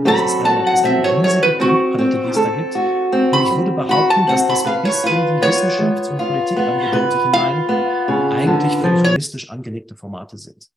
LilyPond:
<<
  \new Staff \with { instrumentName = "Resonator guitar played with a steel bar" } { \time 12/8 \key d \lydian \tempo 4. = 52 b''8 a''16 fis''16 e''16 cis''16 cis''16 b'16 fis'4 r4 r16 b''16 r8 b''16 a''16 fis''16 b''16 | eis''16 cis''16 b'8 cis''2 r8 eis''2~ eis''16 cis''16 | }
  \new Staff \with { instrumentName = "Steel-string acoustic guitar" } { \time 12/8 \key d \lydian << { <fis c' fis' a'>8 fis'8 c'4 c'8 c'8 a'8 fis'8 c'4 fis'8 c'8 | b'8 eis'8 b4 eis'8 b8 b'8 eis'8 b2 | } \\ { d4 r8 fis4 r8 d4 r8 fis4 r8 | cis4 r8 gis4 r8 cis4 r8 cis8 d8 eis8 | } >> }
>>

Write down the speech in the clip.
Das ist eine, ist eine riesige Produktpalette, die es da gibt. Und ich würde behaupten, dass das bis in die Wissenschafts- und Politikangebote hinein eigentlich feuilletonistisch angelegte Formate sind.